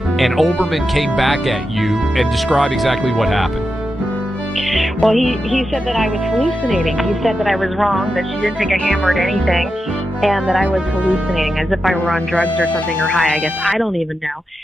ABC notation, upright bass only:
X:1
M:4/4
L:1/8
Q:1/4=122
K:G
V:1 name="Upright bass" clef=bass
=F,,3 C,, C,, G,,,3 | D,,3 A,,, D,, A,,,3 | G,,,3 D,, E,, B,,,3 | A,,,3 E,,, _B,,, =F,,,3 |
G,,,3 D,, D,, A,,, D,, z | G,,,3 D,, B,,, F,,,3 | [K:Em] E,,8 |]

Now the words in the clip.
And Olbermann came back at you and described exactly what happened. Well, he he said that I was hallucinating. He said that I was wrong, that she didn't take a hammer at anything, and that I was hallucinating, as if I were on drugs or something or high. I guess I don't even know.